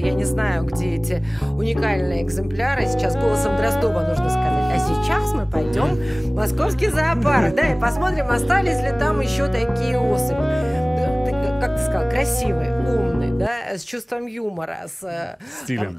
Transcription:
0.02 0.69 B1 loud
0.02 1.14 C#4 medium
0.02 1.15 D4 medium
0.02 1.15 F#4 medium
0.02 1.15 B4 medium
0.72 1.38 A1 medium
1.41 2.07 C#2 loud
1.75 2.62 C#4 medium
1.75 2.62 D4 medium
1.75 2.62 F#4 medium
1.75 2.62 G#4 medium
2.10 2.76 F#1 medium
2.78 3.45 G#1 loud
2.78 3.90 B3 medium
2.78 3.16 B3 medium
2.78 3.90 D#4 medium
2.78 3.90 F#4 medium
2.78 3.91 A#4 medium
3.15 3.81 C#4 loud
3.48 4.14 F#1 medium
3.79 4.16 D#4 loud
3.79 3.84 E4 medium
4.16 4.82 B1 loud
4.16 4.88 F#4 medium
4.50 5.37 B3 medium
4.50 5.37 D#4 medium
4.50 5.38 F#4 medium
4.50 5.38 G#4 medium
4.86 5.52 G#1 medium
4.86 5.43 G#4 medium
5.54 6.21 G#1 medium
5.54 6.66 B3 medium
5.54 6.66 D#4 medium
5.54 6.66 F#4 medium
5.54 6.67 A#4 medium
6.24 6.90 B1 medium
6.93 7.47 A#1 medium
7.26 8.13 B3 medium
7.26 8.14 D#4 medium
7.26 8.14 F#4 medium
7.26 7.62 C#5 medium
7.50 muted fingered electric bass stroke soft
7.62 8.27 G1 medium
7.62 7.84 F#5 soft
7.62 7.83 B5 medium
7.84 7.95 D#5 medium
7.84 7.96 A#5 medium
7.96 8.18 D#5 medium
7.96 8.17 G#5 medium
8.19 8.52 C#5 medium
8.19 8.52 F#5 medium
8.30 8.96 G#1 loud
8.30 9.42 B3 medium
8.30 9.42 C#4 medium
8.30 9.42 F#4 medium
8.30 9.42 A#4 medium
8.67 8.87 B3 medium
8.89 9.03 A#3 medium
9.00 9.65 A#1 medium
9.00 9.23 G#3 medium
9.24 9.61 F#3 medium
9.59 9.92 A#3 loud
9.69 10.34 B1 loud
9.93 10.30 B3 medium
10.02 10.32 B3 medium
10.02 10.33 C#4 medium
10.02 10.33 F#4 medium
10.02 10.33 B4 medium
10.28 10.42 C#4 loud
10.37 10.71 C#2 medium
10.37 10.97 B3 medium
10.37 10.97 C#4 medium
10.37 10.64 D#4 loud
10.37 10.97 F#4 medium
10.37 10.97 C#5 medium
10.62 10.75 A#3 medium
10.73 11.05 D#2 medium
10.73 11.30 B3 loud
11.06 11.72 G#1 medium
11.06 12.18 B3 medium
11.06 12.18 C#4 medium
11.06 12.18 F#4 medium
11.06 12.19 C#5 medium
11.32 11.67 C#4 medium
11.65 11.99 D#4 loud
11.76 12.41 A#1 medium
12.00 12.36 A#3 medium
12.35 12.49 B3 medium
12.44 13.10 B1 medium
12.44 13.47 A#3 medium
12.79 13.09 B3 medium
12.79 13.09 C#4 medium
12.79 13.09 F#4 medium
12.79 13.09 A#4 medium
13.13 13.47 A#1 medium
13.13 13.47 A#3 medium
13.13 13.47 C#4 medium
13.13 13.47 F#4 medium
13.13 13.23 A4 medium
13.21 13.47 A#4 medium

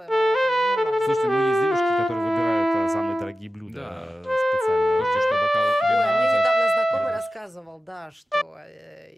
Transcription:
0.10 0.37 A4 medium
0.35 0.50 C5 medium
0.49 0.76 B4 medium
0.77 0.83 A4 medium
0.85 0.91 A4 medium
0.92 0.98 A4 medium
1.00 1.06 A4 medium
1.08 1.14 A4 medium
1.16 1.30 A4 medium
1.28 1.73 G4 medium
1.72 2.08 F4 medium
2.09 3.30 E4 medium
4.27 4.63 C5 medium
4.61 5.02 A4 medium
5.01 5.17 B4 medium
5.15 5.33 C5 medium
5.32 5.83 D5 medium
5.81 6.06 F5 medium
6.05 7.30 E5 medium
8.33 8.42 D5 medium

